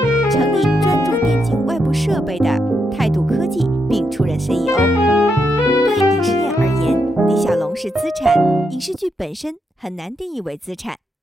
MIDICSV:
0, 0, Header, 1, 3, 480
1, 0, Start_track
1, 0, Key_signature, -4, "minor"
1, 0, Tempo, 296736
1, 65, Time_signature, 4, 2, 24, 8
1, 14508, End_track
2, 0, Start_track
2, 0, Title_t, "Saxophone section"
2, 0, Program_c, 0, 65
2, 50, Note_on_c, 0, 70, 88
2, 358, Note_off_c, 0, 70, 0
2, 389, Note_on_c, 0, 68, 86
2, 857, Note_off_c, 0, 68, 0
2, 881, Note_on_c, 0, 67, 68
2, 1037, Note_on_c, 0, 68, 77
2, 1042, Note_off_c, 0, 67, 0
2, 1311, Note_off_c, 0, 68, 0
2, 1336, Note_on_c, 0, 68, 75
2, 1777, Note_off_c, 0, 68, 0
2, 1809, Note_on_c, 0, 70, 81
2, 2286, Note_off_c, 0, 70, 0
2, 7560, Note_on_c, 0, 72, 86
2, 7724, Note_on_c, 0, 70, 97
2, 7729, Note_off_c, 0, 72, 0
2, 8013, Note_off_c, 0, 70, 0
2, 8026, Note_on_c, 0, 68, 95
2, 8516, Note_off_c, 0, 68, 0
2, 8550, Note_on_c, 0, 69, 89
2, 9018, Note_off_c, 0, 69, 0
2, 9038, Note_on_c, 0, 71, 97
2, 9502, Note_off_c, 0, 71, 0
2, 9505, Note_on_c, 0, 68, 82
2, 9675, Note_off_c, 0, 68, 0
2, 9712, Note_on_c, 0, 67, 94
2, 9970, Note_off_c, 0, 67, 0
2, 10016, Note_on_c, 0, 65, 88
2, 10471, Note_off_c, 0, 65, 0
2, 10498, Note_on_c, 0, 64, 72
2, 11367, Note_off_c, 0, 64, 0
2, 14508, End_track
3, 0, Start_track
3, 0, Title_t, "Grand piano"
3, 0, Program_c, 1, 0
3, 46, Note_on_c, 1, 37, 57
3, 467, Note_off_c, 1, 37, 0
3, 535, Note_on_c, 1, 53, 45
3, 536, Note_on_c, 1, 61, 42
3, 543, Note_on_c, 1, 60, 43
3, 547, Note_on_c, 1, 63, 51
3, 858, Note_off_c, 1, 53, 0
3, 859, Note_off_c, 1, 61, 0
3, 862, Note_off_c, 1, 60, 0
3, 864, Note_off_c, 1, 63, 0
3, 1022, Note_on_c, 1, 32, 57
3, 1436, Note_off_c, 1, 32, 0
3, 1477, Note_on_c, 1, 53, 44
3, 1486, Note_on_c, 1, 60, 40
3, 1489, Note_on_c, 1, 61, 40
3, 1498, Note_on_c, 1, 63, 51
3, 1809, Note_off_c, 1, 53, 0
3, 1813, Note_off_c, 1, 60, 0
3, 1815, Note_off_c, 1, 61, 0
3, 1819, Note_off_c, 1, 63, 0
3, 1972, Note_on_c, 1, 34, 59
3, 1976, Note_on_c, 1, 46, 60
3, 2390, Note_off_c, 1, 34, 0
3, 2392, Note_off_c, 1, 46, 0
3, 2440, Note_on_c, 1, 58, 43
3, 2442, Note_on_c, 1, 56, 46
3, 2445, Note_on_c, 1, 60, 42
3, 2453, Note_on_c, 1, 61, 51
3, 2770, Note_off_c, 1, 58, 0
3, 2772, Note_off_c, 1, 56, 0
3, 2773, Note_off_c, 1, 60, 0
3, 2777, Note_off_c, 1, 61, 0
3, 2907, Note_on_c, 1, 39, 57
3, 3337, Note_off_c, 1, 39, 0
3, 3385, Note_on_c, 1, 53, 44
3, 3393, Note_on_c, 1, 55, 38
3, 3400, Note_on_c, 1, 61, 41
3, 3406, Note_on_c, 1, 63, 48
3, 3723, Note_off_c, 1, 53, 0
3, 3727, Note_off_c, 1, 55, 0
3, 3730, Note_off_c, 1, 61, 0
3, 3733, Note_off_c, 1, 63, 0
3, 3879, Note_on_c, 1, 44, 57
3, 3883, Note_on_c, 1, 60, 62
3, 4303, Note_off_c, 1, 44, 0
3, 4305, Note_off_c, 1, 60, 0
3, 4356, Note_on_c, 1, 56, 43
3, 4363, Note_on_c, 1, 58, 43
3, 4368, Note_on_c, 1, 60, 39
3, 4383, Note_on_c, 1, 67, 50
3, 4688, Note_off_c, 1, 56, 0
3, 4692, Note_off_c, 1, 58, 0
3, 4694, Note_off_c, 1, 60, 0
3, 4702, Note_off_c, 1, 67, 0
3, 4851, Note_on_c, 1, 39, 57
3, 5270, Note_off_c, 1, 39, 0
3, 5330, Note_on_c, 1, 56, 43
3, 5333, Note_on_c, 1, 58, 38
3, 5342, Note_on_c, 1, 60, 40
3, 5342, Note_on_c, 1, 67, 49
3, 5656, Note_off_c, 1, 56, 0
3, 5657, Note_off_c, 1, 58, 0
3, 5661, Note_off_c, 1, 60, 0
3, 5661, Note_off_c, 1, 67, 0
3, 5815, Note_on_c, 1, 36, 60
3, 6232, Note_off_c, 1, 36, 0
3, 6301, Note_on_c, 1, 58, 45
3, 6309, Note_on_c, 1, 60, 43
3, 6323, Note_on_c, 1, 64, 49
3, 6621, Note_off_c, 1, 58, 0
3, 6625, Note_off_c, 1, 60, 0
3, 6632, Note_off_c, 1, 64, 0
3, 6788, Note_on_c, 1, 31, 56
3, 7199, Note_off_c, 1, 31, 0
3, 7258, Note_on_c, 1, 58, 47
3, 7261, Note_on_c, 1, 60, 42
3, 7274, Note_on_c, 1, 64, 51
3, 7580, Note_off_c, 1, 58, 0
3, 7581, Note_off_c, 1, 60, 0
3, 7588, Note_off_c, 1, 64, 0
3, 7736, Note_on_c, 1, 41, 60
3, 8153, Note_off_c, 1, 41, 0
3, 8208, Note_on_c, 1, 56, 46
3, 8220, Note_on_c, 1, 65, 51
3, 8222, Note_on_c, 1, 63, 43
3, 8535, Note_off_c, 1, 56, 0
3, 8541, Note_off_c, 1, 65, 0
3, 8542, Note_off_c, 1, 63, 0
3, 8682, Note_on_c, 1, 38, 57
3, 9106, Note_off_c, 1, 38, 0
3, 9150, Note_on_c, 1, 58, 44
3, 9154, Note_on_c, 1, 60, 44
3, 9163, Note_on_c, 1, 62, 42
3, 9174, Note_on_c, 1, 66, 52
3, 9486, Note_off_c, 1, 58, 0
3, 9489, Note_off_c, 1, 60, 0
3, 9493, Note_off_c, 1, 62, 0
3, 9498, Note_off_c, 1, 66, 0
3, 9645, Note_on_c, 1, 43, 59
3, 10068, Note_off_c, 1, 43, 0
3, 10143, Note_on_c, 1, 55, 47
3, 10146, Note_on_c, 1, 58, 44
3, 10155, Note_on_c, 1, 65, 57
3, 10463, Note_off_c, 1, 55, 0
3, 10464, Note_off_c, 1, 58, 0
3, 10469, Note_off_c, 1, 65, 0
3, 10631, Note_on_c, 1, 36, 64
3, 11041, Note_off_c, 1, 36, 0
3, 11104, Note_on_c, 1, 58, 48
3, 11115, Note_on_c, 1, 60, 43
3, 11118, Note_on_c, 1, 61, 41
3, 11125, Note_on_c, 1, 64, 51
3, 11424, Note_off_c, 1, 58, 0
3, 11429, Note_off_c, 1, 60, 0
3, 11430, Note_off_c, 1, 61, 0
3, 11434, Note_off_c, 1, 64, 0
3, 11587, Note_on_c, 1, 53, 49
3, 11595, Note_on_c, 1, 56, 45
3, 11605, Note_on_c, 1, 63, 53
3, 11624, Note_on_c, 1, 68, 60
3, 11940, Note_off_c, 1, 53, 0
3, 11944, Note_off_c, 1, 56, 0
3, 11950, Note_off_c, 1, 63, 0
3, 12052, Note_off_c, 1, 68, 0
3, 12108, Note_on_c, 1, 72, 63
3, 12813, Note_off_c, 1, 72, 0
3, 12867, Note_on_c, 1, 75, 72
3, 13303, Note_off_c, 1, 75, 0
3, 13355, Note_on_c, 1, 77, 88
3, 13511, Note_on_c, 1, 51, 50
3, 13520, Note_on_c, 1, 54, 45
3, 13530, Note_on_c, 1, 61, 56
3, 13861, Note_off_c, 1, 51, 0
3, 13866, Note_off_c, 1, 54, 0
3, 13871, Note_off_c, 1, 61, 0
3, 13953, Note_off_c, 1, 77, 0
3, 14508, End_track
0, 0, End_of_file